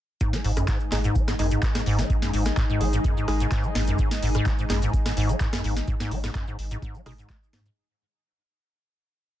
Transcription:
0.21 G#2 D#3 D#4 G#4, kick, closed hi-hat, cabasa
0.33 G#3, snare, cabasa
0.44 G#1 G#2, open hi-hat
0.57 F#2, cross-stick, closed hi-hat, cabasa
0.68 G#2, kick, clap, closed hi-hat, cabasa
0.80 cabasa
0.92 G#1 G#2 G#3 D#4 G#4, snare, clap, open hi-hat
1.04 G#2, closed hi-hat, cabasa
1.15 G#3, kick, closed hi-hat, cabasa
1.28 G#2, cross-stick, snare, cabasa
1.39 G#1 F#2 G#3 D#4 G#4, open hi-hat
1.51 G#2, closed hi-hat, cabasa
1.63 kick, clap, closed hi-hat, cabasa
1.75 G#2, cross-stick, snare, cabasa
1.86 G#1 G#2, open hi-hat
1.99 G#3, snare, closed hi-hat, cabasa
2.10 G#2, kick, closed hi-hat, cabasa
2.22 F#2, snare, cabasa
2.33 G#1 G#2, open hi-hat
2.45 cross-stick, snare, closed hi-hat, cabasa
2.57 G#2, kick, clap, closed hi-hat, cabasa
2.70 G#2, cabasa
2.81 G#1 G#3 D#4 G#4, open hi-hat
2.93 G#2, closed hi-hat, cabasa
3.04 F#2, kick, closed hi-hat, cabasa
3.17 G#2, cabasa
3.28 G#1 G#3 D#4 G#4, cross-stick, open hi-hat
3.40 G#2, closed hi-hat, cabasa
3.52 G#2, kick, clap, closed hi-hat, cabasa
3.63 G#3, cabasa
3.75 G#1 G#2, snare, open hi-hat
3.87 F#2, closed hi-hat, cabasa
3.98 kick, closed hi-hat, cabasa
4.11 snare, cabasa
4.22 G#1 G#2, open hi-hat
4.34 G#2, cross-stick, closed hi-hat, cabasa
4.46 G#3, kick, clap, closed hi-hat, cabasa
4.58 G#2, cabasa
4.70 G#1 F#2 G#3 D#4 G#4, snare, clap, open hi-hat
4.82 G#2, closed hi-hat, cabasa
4.93 kick, closed hi-hat, cabasa
5.06 G#2, cross-stick, snare, cabasa
5.17 G#1 G#2, open hi-hat
5.29 G#3, closed hi-hat, cabasa
5.40 G#2, kick, clap, closed hi-hat, cabasa
5.53 F#2, cross-stick, snare, cabasa
5.64 G#1 G#2, open hi-hat
5.77 snare, closed hi-hat, cabasa
5.88 G#2, kick, closed hi-hat, cabasa
6.00 G#2, snare, cabasa
6.11 G#1 G#3, open hi-hat
6.24 G#2, cross-stick, snare, closed hi-hat, cabasa
6.35 F#2, kick, clap, closed hi-hat, cabasa
6.47 G#2, cabasa
6.59 G#1, open hi-hat
6.71 G#2, closed hi-hat, cabasa
6.82 G#2, kick, closed hi-hat, cabasa
6.95 G#3, cabasa
7.06 G#1 B2 G#3 D#4 G#4, cross-stick, open hi-hat
7.18 G#2, closed hi-hat, cabasa
7.30 G#3, kick, clap, closed hi-hat, cabasa
7.43 cabasa
7.53 G#2, snare, open hi-hat
7.66 G#2, closed hi-hat, cabasa

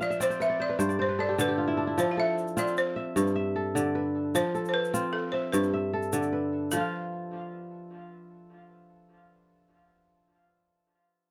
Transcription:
Already playing: F3 A4 B4 D5
0.01 D5 F5, shaker
0.10 E5, shaker
0.20 C4 C5 D5, shaker
0.30 C5, shaker
0.40 B4 E5, shaker
0.50 D5
0.60 C5 D5
0.69 B4
0.79 G2 C5, shaker
0.89 D5, shaker
0.99 C5
1.09 B4
1.19 A4 D5
1.29 G4
1.38 D3 A4 B4, shaker
1.48 G4
1.58 F4
1.67 E4
1.77 D4
1.87 E4
1.98 F3 C5, shaker
2.11 F5
2.17 A4 E5
2.38 shaker
2.48 shaker
2.57 C4 F4 D5, shaker
2.67 shaker
2.77 C5, shaker
2.96 E5
3.16 G2 B4, shaker
3.27 shaker
3.36 E5
3.56 A4
3.75 D3 D5, shaker
3.95 B4
4.35 F3 C5, shaker
4.55 A4, shaker
4.65 C5, shaker
4.74 B4
4.85 shaker
4.94 C4 F4, shaker
5.13 A4
5.32 C5 E5
5.52 G2 B4, shaker
5.63 shaker
5.73 E5
5.93 A4
6.03 shaker
6.13 D3 D5, shaker
6.23 shaker
6.33 B4
6.71 F3 A4, shaker
6.76 F4
6.81 F5

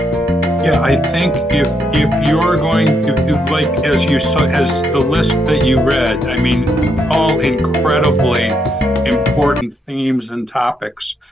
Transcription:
Already playing: A#1 A#4 D5
0.13 A#3 F4 A#4, high bongo, high conga, maracas
0.28 F2, high conga, high timbale, maracas
0.43 F3 F4 D5 F5, high bongo, high conga, high timbale, claves, maracas
0.58 A#3 A4 A#4, high conga, maracas
0.62 D5 F5
0.73 E2, high bongo, low bongo, high conga, high timbale, low timbale, maracas
0.88 E3 E4 E5, high conga, maracas
1.04 high bongo, high conga, high timbale, claves, maracas
1.08 C5 E5
1.19 G#3 G#4 B4 D5, high bongo, high conga, high timbale
1.23 B4
1.34 high bongo, high conga, maracas
1.50 B1 G#3 G#4 B4, high bongo, high timbale, claves, maracas
1.64 C5 E5, high bongo, high conga, maracas
1.80 G#3 G#4 B4 E5 G#5, high bongo, high conga, high timbale
1.95 A1, high bongo, low bongo, high conga, high timbale, low timbale, claves, maracas
2.11 E3 E4 E5, high conga, high timbale, maracas
2.25 E3 E4 A4 C5 E5, high bongo, high conga, high timbale, maracas
2.41 B4 D5, high conga, high timbale, claves, maracas
2.56 G3 G4 A4, high bongo, high conga, maracas
2.71 A2 A4 C5, high conga, high timbale, maracas
2.86 E3 E4 E5, high bongo, high conga, high timbale, claves, maracas
2.91 C5
3.02 G3 G4 A4 C5 E5, high conga, maracas
3.17 F2, high bongo, low bongo, high conga, high timbale, low timbale, maracas
3.32 F3 F4 F5, high conga, maracas
3.47 A4 C5, high bongo, high conga, high timbale, claves, maracas
3.62 A3 C4 A4 B4 D5, high bongo, high conga, high timbale, maracas
3.77 high bongo, high conga, maracas
3.92 F2 A3 A4 C5, high bongo, high conga, high timbale, claves, maracas
4.07 C5 E5, high bongo, high conga, maracas
4.23 E2 A3 A4 C5 E5, high bongo, high conga, high timbale, maracas
4.38 F2, high bongo, low bongo, high conga, high timbale, low timbale, claves, maracas
4.53 F3 F4 F5, high conga, high timbale, maracas
4.69 F3 F4 A4 F5, high bongo, high conga, high timbale, maracas
4.84 B4, high conga, high timbale, claves, maracas
4.88 G4
4.99 A3 A4 C5, high bongo, high conga, maracas
5.15 A1 F4 A4, high conga, high timbale, maracas
5.29 F3 F4 A4 C5 F5, high bongo, high conga, high timbale, claves, maracas
5.45 A3 A4 C5, high conga, maracas
5.60 E1, high bongo, low bongo, high conga, high timbale, low timbale, maracas
5.76 E3 E4 B4 E5, high conga, maracas
5.91 high bongo, high conga, high timbale, claves, maracas
6.06 A3 A4 B4, high bongo, high conga, high timbale
6.21 high bongo, high conga, maracas
6.36 B1 A3 A4 B4, high bongo, high conga, high timbale, claves, maracas
6.52 high bongo, high conga, maracas
6.67 B1 A3 A4 B4, low conga, high timbale, maracas
6.77 high timbale
6.82 A1, low bongo, low conga, claves, maracas
6.87 low timbale
6.97 E3 E4 E5, low bongo, low conga, low timbale, maracas
7.12 E3 E4 A4 E5, high bongo, high conga, high timbale, maracas
7.28 G4 B4, high conga, high timbale, claves
7.43 G3 G4 A4, high bongo, high conga, maracas
7.58 E2 F4 A4, high conga, high timbale, maracas
7.74 E3 E4 A4 C5 E5, high bongo, high conga, high timbale, claves, maracas
7.88 G3 G4 A4 C5, high conga, maracas
8.04 F#2, high bongo, low bongo, high conga, high timbale, maracas
8.18 E3 E4 B4 D5 E5, high conga, maracas
8.34 C#5 E5, high bongo, high conga, high timbale, claves, maracas
8.49 A#3 A#4 C#5 D#5 F#5, high bongo, high conga, high timbale, maracas
8.65 high bongo, high conga, maracas
8.80 C#2 A#3 A#4 C#5 E5, high bongo, high conga, high timbale, claves, maracas
8.96 A#4 C#5, high bongo, high conga, maracas
9.10 C2 A#3 A#4 C#5 E5, high bongo, high conga, high timbale
9.26 B1, high bongo, low bongo, high conga, high timbale, low timbale, claves, maracas
9.41 D3 D4 D5, high timbale, maracas
9.56 D3 D4 D5, high bongo, high conga, high timbale, maracas

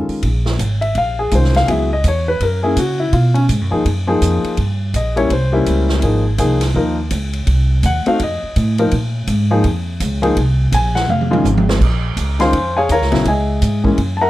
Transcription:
Already playing: D#3 G#3 C#4 F4
0.08 muted upright bass stroke, open hi-hat
0.23 A#1, kick, ride
0.46 snare
0.59 G#1, kick, hi-hat pedal, ride
0.81 E5, ride
0.95 A#1 F5, kick, ride
1.19 G#4
1.31 C2 D#3 G#3 C#4 F4 C5, kick, hi-hat pedal, ride
1.44 snare
1.54 F5, snare, ride
1.67 C#2 F#3 B3 E4 G#4 E5, kick, ride
1.93 D#5
2.04 E2 C#5, kick, hi-hat pedal, ride
2.28 B4
2.40 F#2 A#4, kick, ride
2.63 A#3 C#4 E4 G#4
2.76 C#3 F#4, kick, hi-hat pedal, ride
3.00 E4
3.13 B2 F4, kick, ride
3.34 C#4, ride
3.49 G#2, kick, hi-hat pedal, ride
3.61 F#2
3.71 D#2 F3 A#3 D#4 G#4
3.85 F#2, kick, ride
4.07 F3 A#3 D#4 G#4
4.22 F2, kick, hi-hat pedal, ride
4.44 muted upright bass stroke, ride
4.57 G2, kick, ride
4.94 A#1 D#5, kick, hi-hat pedal, ride
5.16 G3 A#3 C#4 E4 C#5, ride
5.30 C2 C5, kick, ride
5.52 G3 A#3 C#4 E4
5.66 C#2, kick, hi-hat pedal, ride
5.89 snare
6.02 G#1 F3 A#3 D#4 G#4, kick, ride
6.38 C2 F3 A#3 D#4 G#4, kick, hi-hat pedal, ride
6.61 snare, ride
6.74 D#2 F3 A#3 D#4 A#4, kick
7.11 C#2, kick, hi-hat pedal, ride
7.33 ride
7.47 C2, kick, ride
7.83 D#2 F#5, kick, hi-hat pedal, ride
8.06 A3 C4 D#4 F#4 F5, muted upright bass stroke, ride
8.20 F2 D#5, kick, ride
8.43 muted upright bass stroke
8.56 A2, kick, hi-hat pedal, ride
8.78 F3 A#3 D#4 A#4, ride
8.91 A#2, kick, ride
9.27 G#2, kick, hi-hat pedal, ride
9.51 F3 A#3 D#4 G#4
9.64 F2, kick, ride
10.00 C#2, kick, hi-hat pedal, ride
10.22 F3 A#3 D#4 G#4, ride
10.37 C2, kick, ride
10.72 A#1 G#5, kick, hi-hat pedal, ride
10.95 F#5, snare
11.08 F1 F5, high tom
11.21 high tom
11.31 D#3 G#3 C#4 F4, high tom
11.44 G#1, hi-hat pedal, high tom
11.57 high tom
11.69 snare
11.80 A#1, kick, crash
12.17 C#2, kick, hi-hat pedal, ride
12.39 D#3 G#3 C#4 F4 C5 F5 G#5 C6, snare, ride
12.53 F2, kick, ride
12.77 G#4 C#5 F5 G#5
12.89 D#2 A#4 C#5 F5 A#5, kick, hi-hat pedal, ride
13.01 C#2, snare
13.11 A#1 C#3 F#3 B3 E4, snare, ride
13.25 C#2 G#4 D#5 E5 G#5, kick, ride
13.62 G#2, kick, hi-hat pedal, ride
13.84 E3 G#3 A#3 C#4, kick
13.98 F#2, kick, ride
14.17 A5
14.21 A#4 E5 F#5 A#5

